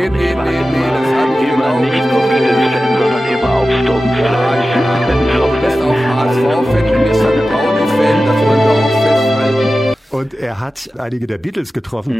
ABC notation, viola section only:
X:1
M:4/4
L:1/8
Q:1/4=74
K:C
V:1 name="Viola section"
G F G A4- A | G2 B2 A G G2 | c A d c A G3 |]